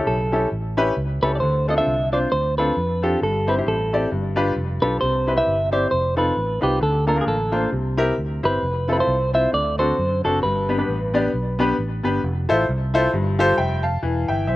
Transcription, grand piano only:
Already playing: C#3 C#4 E4 G4 A4
0.32 C#4 E4 G4 A4
0.77 C#4 E4 G4 B4
1.22 C#4 E4 G4 A4
1.42 D3
1.68 C4 D4 F4 A4
1.77 C4 D4 F4 A4
2.12 C4 D4 F4 C5
2.58 C4 D4 F4 A4
3.02 C4 D4 F4 A4
3.22 G2
3.47 C4 E4 G4 C5
3.58 C4 E4 G4 C5
3.93 C4 E4 G4 D5
4.11 G2
4.36 D4 F4 G4 B4
4.82 D4 F4 G4 A4
5.01 C3
5.26 C4 E4 G4 B4
5.36 C4 E4 G4 B4
5.71 C4 E4 G4 C5
6.16 C4 D#4 F4 A4
6.61 C4 D#4 F4 B4
6.81 D3
7.07 A#3 D4 F4 A4
7.16 A#3 D4 F4 A#4
7.52 A#3 D4 F4 C5
7.72 C3
7.97 C4 E4 G4 A#4
8.43 C4 E4 G4 C5
8.88 C4 E4 F4 A4
8.97 C4 E4 F4 A4
9.33 C4 E4 F4 C5
9.52 D3
9.78 C4 D4 F#4 A4
10.24 C4 D4 F#4 A4
10.43 G2
10.69 B3 D4 G4 B4
10.78 B3 D4 G4 B4
11.14 B3 D4 G4 D5
11.59 B3 D4 G4 B4
12.03 B3 D4 G4 B4
12.49 E4 F4 A4 C5
12.94 E4 F4 A4 C5
13.13 G2
13.39 F4 G4 A4 C5
13.58 E5 G5
13.83 F5 A5
14.03 E3
14.28 E5 G5
14.47 C5 E5

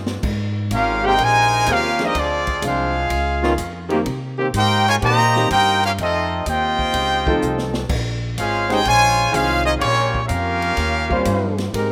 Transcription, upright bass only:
Already playing: G2
0.23 G#2
0.71 G#1
1.19 A#1
1.67 D#2
2.15 D2
2.62 C2
3.10 C#2
3.58 F2
4.06 C3
4.54 G#2
5.02 A#2
5.50 G2
5.98 F2
6.46 D#2
6.94 C#2
7.42 C2
7.89 A#1
8.38 G#1
8.85 A#1
9.33 C2
9.81 A#1
10.30 F2
10.77 D#2
11.26 G2
11.74 G#2

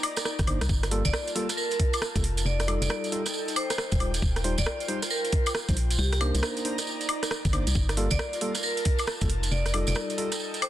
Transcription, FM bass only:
0.39 G1
0.47 G1
0.61 C2
0.69 G1
1.05 G1
2.16 F1
2.45 F1
2.82 F1
3.92 D#1
4.22 D#1
4.58 D#1
5.69 A#1
5.99 C2
6.35 C2
7.45 G1
7.53 G1
7.67 C2
7.75 G1
8.11 G1
9.21 F1
9.52 F1
9.88 F1

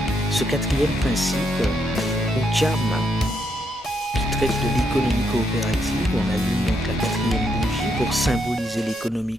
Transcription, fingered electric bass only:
0.08 G#1
0.39 A1
0.71 C#1
1.02 F#1
1.64 E1
1.96 A1
4.16 C#1
4.79 D1
5.11 G#1
5.41 A1
5.73 C#1
6.06 F#1
6.68 E1
7.00 A1
7.32 C#1
7.63 D1
7.94 C#1

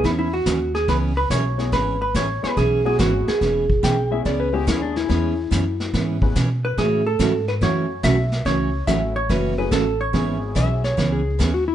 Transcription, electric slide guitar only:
3.84 G5
4.12 E5
4.26 D5
4.40 B4
4.54 G4
4.68 E4
4.82 D4
4.97 E4
10.56 E5
10.84 C#5
11.12 G#4
11.54 F#4
11.68 E4

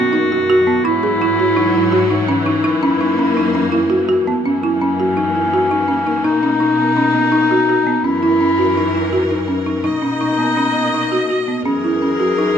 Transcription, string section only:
Already playing: F#2 B2 D#3 A#3
0.86 G#2 E3 F#3
2.64 F#2 A#3
4.46 F#2 E3 A#3
6.25 B2 D#4
8.04 F#2 E3 A#4
9.85 B2 A#3 D#5
11.64 F#2 E3 A#4

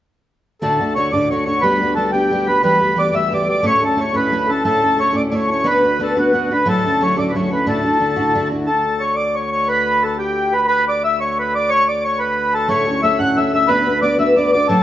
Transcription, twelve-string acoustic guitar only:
0.62 D2 A2 D3 A3 D4 F#4
0.80 D3 A3 D4 F#4
0.96 D3 A3 D4 F#4
1.12 D2 A2 D3 A3 D4 F#4
1.31 D3 A3 D4 F#4
1.46 D3 A3 D4 F#4
1.63 G3 B3 D4 G4
1.81 B3 D4 G4
1.97 G3 B3 D4 G4
2.14 G3 B3 D4 G4
2.31 G3 B3 D4 G4
2.47 B3 D4 G4
2.63 E3 G3 B3 G4
2.80 G3 B3 G4
2.96 E3 G3 B3 G4
3.12 E3 G3 B3 G4
3.31 E3 G3 B3 G4
3.46 G3 B3 G4
3.63 A2 A3 C#4 E4 A4
3.82 C#4 E4 A4
3.97 A3 C#4 E4 A4
4.13 A2 A3 C#4 E4 A4
4.32 A3 C#4 E4 A4
4.47 C#4 E4 A4
4.64 A2 A3 C#4 E4 A4
4.82 C#4 E4 A4
4.96 A3 C#4 E4 A4
5.13 A2 A3 C#4 E4 A4
5.31 A3 C#4 E4 A4
5.48 C#4 E4 A4
5.64 B3 D4 F#4 B4
5.83 D4 F#4 B4
5.99 B3 D4 F#4 B4
6.15 B3 D4 F#4 B4
6.33 B3 D4 F#4 B4
6.50 D4 F#4 B4
6.65 A2 F#3 C#4 E4 A4
6.84 C#4 E4 A4
7.00 F#3 C#4 E4 A4
7.16 A2 F#3 C#4 E4 A4
7.35 F#3 C#4 E4 A4
7.50 C#4 E4 A4
7.66 D2 A2 D3 D4 E4 F#4
7.84 D3 D4 E4 F#4
8.00 D3 D4 E4 F#4
8.16 D2 A2 D3 D4 E4 F#4
8.34 D3 D4 E4 F#4
8.51 D3 D4 E4 F#4
12.68 A2 A3 C#4 E4 A4
12.87 C#4 E4 A4
13.03 A3 C#4 E4 A4
13.19 A2 A3 C#4 E4 A4
13.37 A3 C#4 E4 A4
13.53 C#4 E4 A4
13.68 B3 D4 F#4 B4
13.86 D4 F#4 B4
14.02 B3 D4 F#4 B4
14.18 B3 D4 F#4 B4
14.36 B3 D4 F#4 B4
14.53 D4 F#4 B4
14.69 A2 F#3 C#4 E4 A4

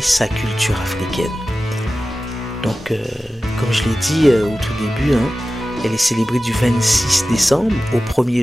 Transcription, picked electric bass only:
0.31 A2
0.70 F#2
1.08 B1
1.49 A2
1.87 B1
2.65 muted picked electric bass stroke
3.44 A2
3.82 F#2
4.21 B1
4.60 A2
4.99 B1
5.77 muted picked electric bass stroke
6.54 A2
6.93 F#2
7.31 B1
7.71 A2

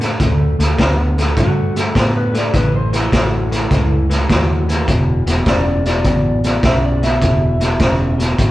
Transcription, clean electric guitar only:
0.00 D3 A3
0.20 D3 A3
0.60 D3 A3
0.78 D3 B3
1.18 D3 A3
1.38 D3 A3
1.76 D3 A3
1.95 D3 B3
2.34 D3 A3
2.54 A2 E3
2.93 A2 E3
3.12 A2 F#3
3.52 A2 E3
3.70 A2 E3
4.10 A2 E3
4.29 A2 F#3
4.69 A2 E3
4.87 E2 B2
5.27 E2 B2
5.47 E2 C#3
5.86 E2 B2
6.04 E2 B2
6.44 E2 B2
6.63 E2 C#3
7.02 E2 B2
7.22 E2 B2
7.60 E2 B2
7.80 E2 C#3
8.19 E2 B2
8.38 E2 B2

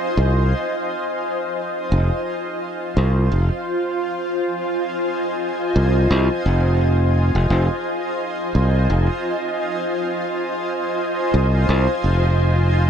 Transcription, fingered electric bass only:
0.17 C2
1.92 F1
2.97 C2
3.32 F1
5.76 C2
6.11 C2
6.46 F1
7.35 F1
7.50 F1
8.55 C2
8.90 F1
11.34 C2
11.69 C2
12.04 F1

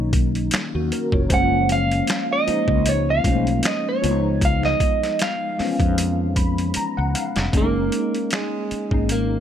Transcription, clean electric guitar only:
Already playing: C#5
1.34 F#5
1.72 F5
2.33 D#5
2.89 C#5
3.10 F5
3.67 D#5
3.89 C#5
4.45 F5
4.65 D#5
5.22 F5
7.57 A#3
8.35 G#3
9.12 A#3

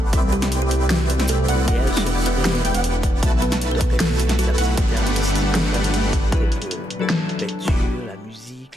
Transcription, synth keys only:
4.76 G3 B3 A4 F#5
5.43 G3 B3 A4 F#5
6.30 F#3 D4 E4
6.34 B4
6.99 F#3 D4 E4 A4
7.65 F#3 D4
7.69 E4 G4

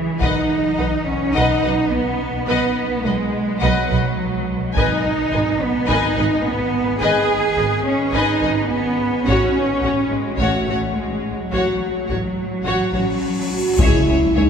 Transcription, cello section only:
Already playing: E3
0.20 D#4
1.06 C#4
1.35 D#4
1.91 B3
2.48 B3
3.05 G#3
3.62 F#3
4.76 D#4
5.61 B3
5.88 D#4
6.45 B3
7.01 G#4
7.85 C#4
8.13 D#4
8.70 B3
9.27 C#4
10.11 G#3
10.40 A3
10.97 G#3
11.53 F#3
13.79 C#2
14.08 C#2
14.36 C#2

